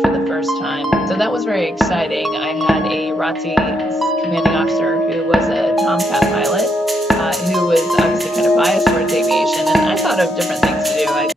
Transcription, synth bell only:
0.48 0.68 C6 medium
0.84 1.02 C6 medium
2.25 2.45 C#6 medium
2.61 2.79 C#6 medium
4.01 4.21 B5 medium
4.37 4.55 C#6 medium
5.78 5.97 G#5 medium
6.14 6.32 G#5 medium
7.54 7.74 C6 medium
7.90 8.08 C6 medium
9.31 9.50 A#5 medium
9.67 9.84 A#5 medium
11.07 11.27 B5 loud

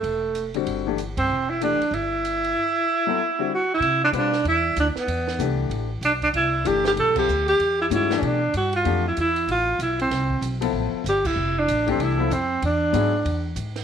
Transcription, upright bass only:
0.03 0.63 E1 medium
0.66 1.14 G1 medium
1.17 1.29 G2 medium
1.29 1.77 E1 medium
1.80 muted upright bass stroke soft
1.91 2.52 G1 medium
3.80 4.12 C3 medium
4.12 4.43 B2 medium
4.44 4.75 E2 medium
4.76 4.94 D2 medium
4.96 muted upright bass stroke soft
5.07 5.38 E2 medium
5.39 5.69 C2 medium
5.70 6.01 A1 medium
6.01 6.32 B1 medium
6.33 6.64 C2 medium
6.65 6.96 G1 medium
6.96 7.27 B1 medium
7.28 7.59 D2 medium
7.59 7.89 E2 medium
7.90 8.21 G2 medium
8.22 8.53 B2 medium
8.54 8.84 G2 medium
8.85 9.16 F2 medium
9.17 9.47 E2 medium
9.47 9.78 A1 medium
9.79 10.10 B1 medium
10.10 10.41 C2 medium
10.41 10.72 B1 medium
10.73 10.91 A1 medium
11.04 11.35 G1 medium
11.36 11.67 F1 medium
11.68 11.98 A1 medium
11.98 12.29 C2 medium
12.30 12.61 F2 medium
12.62 12.93 E2 medium
12.93 13.24 G#2 medium
13.25 13.55 E2 medium
13.56 13.83 G#2 medium

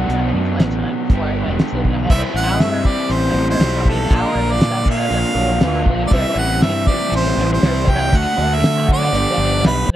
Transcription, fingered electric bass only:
0.08 0.32 B1 medium
0.34 0.58 F#2 medium
0.59 0.83 A1 medium
1.09 1.45 G1 medium
1.48 1.60 E1 medium
1.72 2.08 B1 medium
2.10 2.22 C2 medium
2.34 2.58 A1 medium
2.59 2.83 G2 medium
3.09 3.33 A1 medium
3.34 3.58 A1 medium
3.59 4.07 B1 medium
4.10 4.22 A#1 loud
4.35 4.59 A#1 medium
4.60 5.07 A#2 medium
5.10 5.23 A#1 medium
5.35 5.59 A#1 medium
5.61 5.85 D2 medium
5.85 6.09 A#1 medium
6.11 6.23 C2 medium
6.36 6.60 A1 loud
6.62 6.85 G2 medium
7.12 7.35 A1 medium
7.37 7.60 A1 medium
7.62 8.09 C2 medium
8.12 8.24 D2 loud
8.38 8.61 D2 loud
8.62 9.09 D3 medium
9.13 9.25 G1 medium
9.38 9.61 G1 medium
9.63 9.86 B1 medium

